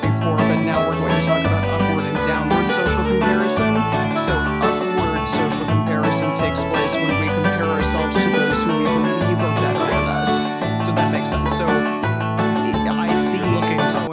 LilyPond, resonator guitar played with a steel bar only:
\new Staff \with { instrumentName = "Resonator guitar played with a steel bar" } { \time 4/4 \key d \major \tempo 4 = 170 r2 e''8 a'8 cis''8 e''8 | d''8 b'8 g'8 a'8 b'8 d'8 g'8 b'8 | a'8 bes'8 b'8 cis''8 d''8 a'8 \tuplet 3/2 { fis'8 d'8 e'8 } | fis'8 g'8 a'8 a'2~ a'8 |
r2 e''8 a'8 cis''8 e''8 | d''8 b'8 g'8 a'8 b'8 d'8 g'8 b'8 | a'8 bes'8 b'8 cis''8 d''8 a'8 \tuplet 3/2 { fis'8 d'8 e'8 } | d''8 fis''4. r2 |
r1 | r1 | }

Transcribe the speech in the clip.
before, but now we're going to talk about upward and downward social comparison. So upward social comparison takes place when we compare ourselves to those who we believe are better than us. So that makes sense. So I- I see You're looking so